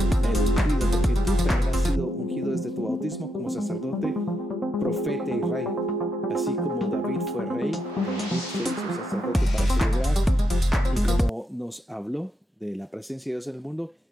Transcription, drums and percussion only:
0.00 closed hi-hat medium
0.00 tambourine medium
0.12 kick loud
0.12 closed hi-hat loud
0.12 ride medium
0.12 tambourine medium
0.23 closed hi-hat medium
0.23 tambourine soft
0.35 open hi-hat loud
0.35 ride medium
0.46 closed hi-hat medium
0.46 tambourine medium
0.58 kick loud
0.58 clap loud
0.58 closed hi-hat medium
0.58 ride medium
0.58 tambourine medium
0.69 closed hi-hat medium
0.69 tambourine soft
0.81 open hi-hat medium
0.81 ride medium
0.92 closed hi-hat medium
0.92 tambourine medium
1.04 kick loud
1.04 closed hi-hat loud
1.04 ride medium
1.04 tambourine medium
1.16 closed hi-hat medium
1.16 tambourine soft
1.27 open hi-hat loud
1.27 ride medium
1.39 closed hi-hat medium
1.39 tambourine medium
1.50 kick loud
1.50 clap loud
1.50 closed hi-hat medium
1.50 ride medium
1.50 tambourine medium
1.62 closed hi-hat medium
1.62 tambourine soft
1.73 open hi-hat medium
1.73 ride medium
1.85 closed hi-hat medium
1.85 tambourine medium
2.19 open hi-hat loud
2.66 open hi-hat medium
3.12 open hi-hat loud
3.58 open hi-hat medium
4.04 open hi-hat loud
4.50 open hi-hat medium
4.96 open hi-hat loud
5.42 open hi-hat medium
5.89 open hi-hat loud
6.35 open hi-hat medium
6.81 open hi-hat loud
7.27 open hi-hat loud
7.73 open hi-hat loud
8.19 open hi-hat medium
8.66 open hi-hat loud
9.35 kick loud
9.35 closed hi-hat loud
9.35 crash loud
9.35 tambourine medium
9.46 closed hi-hat medium
9.46 tambourine soft
9.58 open hi-hat loud
9.58 ride medium
9.70 closed hi-hat medium
9.70 tambourine medium
9.81 kick loud
9.81 clap loud
9.81 closed hi-hat medium
9.81 tambourine soft
9.93 closed hi-hat medium
9.93 tambourine soft
10.04 open hi-hat medium
10.04 ride medium
10.16 closed hi-hat medium
10.16 tambourine medium
10.27 kick loud
10.27 closed hi-hat loud
10.27 tambourine medium
10.39 closed hi-hat medium
10.39 tambourine soft
10.50 open hi-hat loud
10.50 ride medium
10.62 closed hi-hat medium
10.62 tambourine medium
10.73 kick loud
10.73 clap loud
10.73 closed hi-hat medium
10.73 tambourine medium
10.85 closed hi-hat medium
10.85 tambourine soft
10.96 open hi-hat medium
10.96 ride medium
11.08 closed hi-hat medium
11.08 tambourine medium
11.19 kick loud
11.19 closed hi-hat loud
11.19 tambourine medium

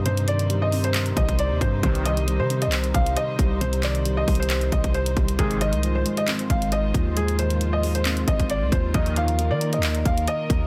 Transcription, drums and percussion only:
0.06 closed hi-hat medium
0.17 closed hi-hat medium
0.28 closed hi-hat medium
0.39 closed hi-hat medium
0.50 closed hi-hat medium
0.72 open hi-hat medium
0.84 closed hi-hat medium
0.94 clap loud
0.94 closed hi-hat medium
1.06 closed hi-hat medium
1.17 kick loud
1.17 closed hi-hat loud
1.29 kick medium
1.29 closed hi-hat medium
1.39 closed hi-hat medium
1.61 kick loud
1.61 closed hi-hat medium
1.83 kick loud
1.83 closed hi-hat medium
1.95 closed hi-hat medium
2.06 closed hi-hat medium
2.17 closed hi-hat medium
2.28 closed hi-hat medium
2.50 closed hi-hat medium
2.62 closed hi-hat medium
2.72 clap loud
2.72 closed hi-hat medium
2.84 closed hi-hat medium
2.94 kick loud
2.94 closed hi-hat medium
3.06 closed hi-hat medium
3.17 closed hi-hat medium
3.39 kick loud
3.39 closed hi-hat medium
3.61 closed hi-hat medium
3.73 closed hi-hat medium
3.83 clap loud
3.83 closed hi-hat medium
3.95 closed hi-hat medium
4.05 closed hi-hat medium
4.28 kick medium
4.28 closed hi-hat medium
4.28 open hi-hat medium
4.35 closed hi-hat medium
4.43 closed hi-hat medium
4.50 clap loud
4.50 closed hi-hat medium
4.61 closed hi-hat medium
4.72 kick loud
4.72 closed hi-hat medium
4.84 kick loud
4.84 closed hi-hat medium
4.94 closed hi-hat soft
5.06 closed hi-hat medium
5.17 kick loud
5.17 closed hi-hat soft
5.28 closed hi-hat medium
5.39 kick loud
5.39 closed hi-hat medium
5.51 closed hi-hat medium
5.61 closed hi-hat medium
5.73 closed hi-hat medium
5.83 closed hi-hat medium
6.06 closed hi-hat medium
6.17 closed hi-hat medium
6.28 clap loud
6.28 closed hi-hat medium
6.39 closed hi-hat medium
6.50 kick loud
6.50 closed hi-hat medium
6.62 closed hi-hat medium
6.72 closed hi-hat medium
6.94 kick loud
6.94 closed hi-hat medium
7.17 closed hi-hat medium
7.28 closed hi-hat medium
7.39 closed hi-hat medium
7.50 closed hi-hat medium
7.61 closed hi-hat medium
7.83 open hi-hat medium
7.95 closed hi-hat medium
8.05 clap loud
8.05 closed hi-hat medium
8.17 closed hi-hat medium
8.28 kick loud
8.28 closed hi-hat loud
8.40 kick medium
8.40 closed hi-hat medium
8.50 closed hi-hat medium
8.72 kick loud
8.72 closed hi-hat medium
8.94 kick loud
8.94 closed hi-hat medium
9.06 closed hi-hat medium
9.16 closed hi-hat medium
9.28 closed hi-hat medium
9.39 closed hi-hat medium
9.61 closed hi-hat medium
9.73 closed hi-hat medium
9.83 clap loud
9.83 closed hi-hat medium
9.95 closed hi-hat medium
10.05 kick loud
10.05 closed hi-hat medium
10.18 closed hi-hat medium
10.28 closed hi-hat medium
10.50 kick loud
10.50 closed hi-hat medium

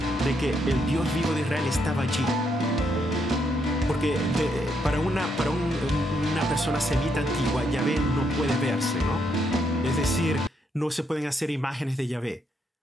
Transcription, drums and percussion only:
0.00 snare soft
0.00 ride medium
0.19 snare medium
0.19 ride medium
0.53 snare soft
0.53 ride medium
0.71 kick loud
0.71 ride medium
1.05 snare soft
1.05 ride medium
1.23 snare loud
1.23 ride medium
1.56 snare soft
1.56 ride medium
1.75 kick loud
1.75 ride medium
2.08 snare soft
2.08 ride medium
2.27 snare loud
2.27 ride medium
2.60 snare soft
2.60 ride medium
2.78 kick loud
2.78 ride medium
3.12 snare soft
3.12 ride medium
3.29 snare loud
3.29 ride medium
3.64 snare soft
3.64 ride medium
3.82 kick loud
3.82 snare soft
3.82 ride medium
4.16 snare soft
4.16 ride medium
4.34 snare loud
4.34 ride medium
4.68 snare soft
4.68 ride medium
4.86 kick loud
4.86 ride medium
5.19 snare soft
5.19 ride medium
5.38 snare loud
5.38 ride medium
5.71 snare soft
5.71 ride medium
5.89 kick loud
5.89 snare soft
5.89 ride medium
6.23 snare soft
6.23 ride medium
6.41 snare loud
6.41 ride medium
6.75 snare soft
6.75 ride medium
6.93 kick loud
6.93 snare soft
6.93 ride medium
7.27 snare soft
7.27 ride medium
7.45 snare loud
7.45 ride medium
7.79 snare soft
7.79 ride medium
7.96 kick loud
7.96 snare soft
7.96 ride medium
8.30 snare soft
8.30 ride medium
8.48 snare loud
8.48 ride medium
8.82 snare soft
8.82 ride medium
9.00 kick loud
9.00 ride medium
9.34 snare soft
9.34 ride medium
9.53 snare loud
9.53 ride medium
9.86 snare soft
9.86 ride medium
10.04 kick loud
10.04 snare soft
10.04 ride medium
10.37 snare soft
10.37 ride medium

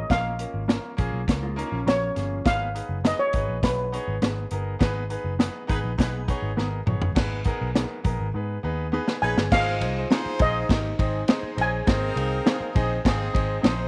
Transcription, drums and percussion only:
0.10 kick loud
0.10 snare loud
0.10 closed hi-hat medium
0.39 closed hi-hat medium
0.69 snare loud
0.69 closed hi-hat medium
0.98 kick medium
0.98 closed hi-hat medium
1.28 kick medium
1.28 snare loud
1.28 closed hi-hat medium
1.59 closed hi-hat medium
1.88 snare loud
1.88 closed hi-hat medium
2.16 snare soft
2.16 closed hi-hat medium
2.45 kick loud
2.45 snare loud
2.45 closed hi-hat medium
2.76 closed hi-hat medium
3.05 snare loud
3.05 closed hi-hat loud
3.33 kick medium
3.33 closed hi-hat medium
3.63 kick medium
3.63 snare loud
3.63 closed hi-hat loud
3.94 closed hi-hat medium
4.22 snare loud
4.22 closed hi-hat medium
4.51 closed hi-hat medium
4.81 kick loud
4.81 snare loud
4.81 closed hi-hat medium
5.10 closed hi-hat medium
5.40 snare loud
5.40 closed hi-hat medium
5.69 kick medium
5.69 closed hi-hat medium
5.99 kick medium
5.99 snare loud
5.99 closed hi-hat medium
6.28 kick medium
6.28 closed hi-hat medium
6.58 snare medium
6.87 mid tom medium
7.02 floor tom medium
7.16 kick loud
7.16 snare loud
7.16 crash medium
7.45 kick medium
7.45 closed hi-hat medium
7.75 snare loud
7.75 closed hi-hat loud
8.04 kick medium
8.04 closed hi-hat medium
9.08 snare medium
9.38 snare loud
9.52 kick loud
9.52 snare loud
9.52 crash loud
9.81 ride medium
10.11 snare loud
10.11 ride medium
10.39 kick loud
10.39 ride medium
10.69 kick medium
10.69 snare loud
10.69 ride medium
10.99 kick medium
10.99 ride medium
11.28 snare loud
11.28 ride medium
11.58 ride medium
11.87 kick loud
11.87 snare loud
11.87 ride medium
12.17 ride medium
12.47 snare loud
12.47 ride medium
12.76 kick loud
12.76 ride medium
13.05 kick medium
13.05 snare loud
13.05 ride medium
13.35 kick medium
13.35 ride medium
13.64 snare loud
13.64 ride medium

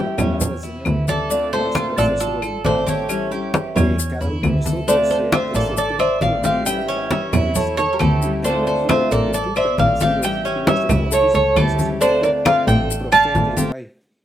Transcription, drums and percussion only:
0.18 low conga medium
0.18 claves medium
0.18 maracas medium
0.41 high conga soft
0.41 low conga medium
0.41 maracas medium
0.64 high conga soft
0.64 maracas soft
0.85 high conga medium
0.85 claves medium
0.85 maracas soft
1.08 high conga medium
1.08 maracas medium
1.31 high conga soft
1.31 maracas loud
1.53 high conga soft
1.53 maracas soft
1.75 high conga medium
1.75 claves medium
1.75 maracas soft
1.98 high conga soft
1.98 maracas medium
2.20 high conga soft
2.20 maracas medium
2.42 high conga soft
2.42 claves medium
2.42 maracas soft
2.65 high conga medium
2.65 maracas soft
2.87 high conga medium
2.87 maracas medium
3.09 high conga soft
3.09 claves medium
3.09 maracas medium
3.32 high conga soft
3.32 maracas soft
3.54 high conga loud
3.54 maracas soft
3.76 low conga medium
3.76 claves medium
3.76 maracas medium
3.99 high conga soft
3.99 maracas medium
4.21 high conga soft
4.21 maracas soft
4.43 high conga medium
4.43 claves medium
4.43 maracas soft
4.66 high conga medium
4.66 maracas medium
4.88 high conga soft
4.88 maracas loud
5.10 high conga soft
5.10 maracas soft
5.32 high conga loud
5.32 claves medium
5.32 maracas soft
5.54 high conga soft
5.54 maracas medium
5.77 high conga soft
5.77 maracas medium
5.99 high conga soft
5.99 claves medium
5.99 maracas soft
6.21 high conga medium
6.21 maracas soft
6.44 high conga medium
6.44 maracas medium
6.66 high conga soft
6.66 claves medium
6.66 maracas medium
6.89 high conga soft
6.89 maracas soft
7.11 high conga loud
7.11 maracas soft
7.33 low conga medium
7.33 claves medium
7.33 maracas medium
7.55 high conga soft
7.55 low conga medium
7.55 maracas medium
7.78 high conga soft
7.78 maracas soft
8.00 high conga medium
8.00 claves medium
8.00 maracas soft
8.22 maracas medium
8.45 high conga soft
8.45 maracas medium
8.67 high conga soft
8.67 maracas soft
8.89 high conga loud
8.89 claves medium
8.89 maracas soft
9.11 high conga soft
9.11 maracas medium
9.34 high conga soft
9.34 maracas medium
9.56 high conga soft
9.56 claves medium
9.56 maracas soft
9.78 high conga medium
9.78 maracas soft
10.00 high conga medium
10.00 maracas medium
10.23 high conga soft
10.23 claves medium
10.23 maracas loud
10.45 high conga soft
10.45 maracas soft
10.67 high conga loud
10.67 maracas soft
10.89 low conga loud
10.89 claves medium
10.89 maracas medium
11.12 high conga soft
11.12 maracas loud
11.34 high conga soft
11.34 maracas soft
11.56 high conga medium
11.56 claves medium
11.56 maracas soft
11.79 high conga medium
11.79 maracas medium
12.01 high conga soft
12.01 maracas loud
12.24 high conga soft
12.24 maracas soft
12.45 high conga loud
12.45 claves medium
12.45 maracas soft
12.68 high conga soft
12.68 maracas medium
12.90 high conga soft
12.90 maracas medium
13.12 high conga soft
13.12 claves medium
13.12 maracas soft
13.35 high conga medium
13.35 maracas soft
13.57 high conga medium
13.57 maracas medium

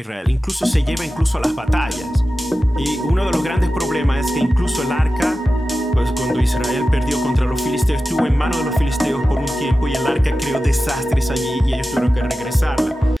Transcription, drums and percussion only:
0.26 kick loud
0.50 open hi-hat medium
0.73 kick loud
0.97 open hi-hat medium
1.21 kick loud
1.44 open hi-hat medium
1.68 kick loud
1.91 open hi-hat medium
2.15 kick loud
2.39 open hi-hat medium
2.62 kick loud
2.86 open hi-hat medium
3.09 kick loud
3.33 open hi-hat medium
3.57 kick loud
3.80 open hi-hat medium
4.04 kick loud
4.28 open hi-hat medium
4.51 kick loud
4.75 open hi-hat medium
4.99 kick loud
5.22 open hi-hat medium
5.46 kick loud
5.69 open hi-hat medium
5.93 kick loud
6.17 open hi-hat medium
6.40 kick loud
6.64 open hi-hat medium
6.87 kick loud
7.11 open hi-hat medium
7.35 kick loud
7.58 open hi-hat medium
7.82 kick loud
8.06 open hi-hat medium
8.19 low woodblock soft
8.29 kick loud
8.53 open hi-hat medium
8.76 kick loud
8.76 low woodblock soft
9.00 open hi-hat medium
9.24 kick loud
9.37 low woodblock soft
9.47 open hi-hat medium
9.71 kick loud
9.95 open hi-hat medium
9.95 low woodblock soft
10.18 kick loud
10.42 open hi-hat medium
10.55 low woodblock soft
10.65 kick loud
10.89 open hi-hat medium
11.13 kick loud
11.13 low woodblock soft
11.36 open hi-hat medium
11.60 kick loud
11.73 low woodblock soft
11.84 open hi-hat medium
12.07 kick loud
12.31 open hi-hat medium
12.31 low woodblock soft
12.54 kick loud
12.78 open hi-hat medium
12.91 low woodblock soft
13.02 kick loud

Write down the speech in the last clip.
Israel. Incluso se lleva incluso a las batallas. Y uno de los grandes problemas es que incluso el arca, pues cuando Israel perdió contra los filisteos, estuvo en manos de los filisteos por un tiempo y el arca creó desastres allí y ellos tuvieron que regresarla.